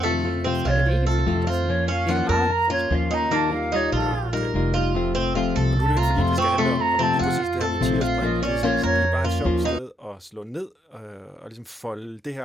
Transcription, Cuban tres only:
\new Staff \with { instrumentName = "Cuban tres" } { \time 4/4 \key f \phrygian \tempo 4 = 147 a4 c'8 f'4 a'4 f'8~ | f'8 des'8 f'8 bes'4 f'4 ees'8 | bes4 ees'8 f'4 bes'4 f'8~ | f'8 c'8 f'8 a'4 f'4 c'8 |
a4 c'8 f'4 a'4 f'8~ | f'8 des'8 f'8 bes'4 f'4 ees'8 | }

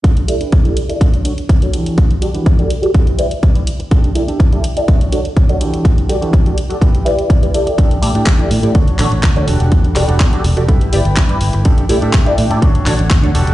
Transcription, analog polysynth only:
\new Staff \with { instrumentName = "Analog polysynth" } { \time 4/4 \key a \mixolydian \tempo 4 = 124 r8 <e' g' a' d''>16 r8 <e' g' a' d''>16 r16 <e' g' a' d''>16 r8 <d' fis' a' cis''>16 r8 <d' fis' a' cis''>16 r8 | r8 <fis' g' a' d''>16 r8 <fis' g' a' d''>16 r16 <fis' g' a' d''>16 r8 <e' g' b' d''>16 r8 <e' g' b' d''>16 r8 | r8 <e' g' a' d''>16 r8 <e' g' a' d''>16 r16 <e' g' a' d''>16 r8 <d' fis' a' cis''>16 r8 <d' fis' a' cis''>16 r8 | r8 <fis' g' a' d''>16 r8 <fis' g' a' d''>16 r16 <fis' g' a' d''>16 r8 <e' g' b' d''>8. <e' g' b' d''>16 <e' g' a' d''>8~ |
<e' g' a' d''>8 <e' g' a' d''>16 r8 <e' g' a' d''>16 r16 <e' g' a' d''>16 r8 <d' fis' a' cis''>16 r8 <d' fis' a' cis''>16 r8 | r8 <fis' g' a' d''>16 r8 <fis' g' a' d''>16 r16 <fis' g' a' d''>16 r8 <e' g' b' d''>16 r8 <e' g' b' d''>16 r8 | r8 <e' g' a' d''>16 r8 <e' g' a' d''>16 r16 <e' g' a' d''>16 r8 <d' fis' a' cis''>16 r8 <d' fis' a' cis''>16 r8 | }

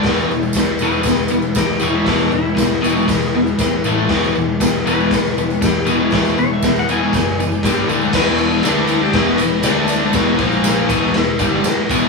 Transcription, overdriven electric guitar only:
\new Staff \with { instrumentName = "Overdriven electric guitar" } { \clef bass \time 4/4 \key e \major \tempo 4 = 119 <e, b, e>8 <e, b,>8 <e, b,>8 <e, b, e>8 <e, b,>8 <e, b,>8 <e, b,>8 <e, b, e>8 | <e, b, e>8 <e, b,>8 <e, b,>8 <e, b, e>8 <e, b,>8 <e, b,>8 <e, b,>8 <a, e a>8 | <e, b, e>8 <e, b,>8 <e, b,>8 <e, b, e>8 <e, b,>8 <e, b,>8 <e, b,>8 <e, b, e>8 | <e, b, e>8 <e, b,>8 <e, b,>8 <e, b, e>8 <e, b,>8 <e, b,>8 <g, d g>8 <d a d'>8 |
<e, b, e>4 <d a d'>4 <e, b, e>8 <e, b,>8 <d a d'>4 | <e, b, e>8 <ais, eis ais>4 <e, b, e>8 <e, b,>8 <g, d g>8 r8 <e, b, e>8 | }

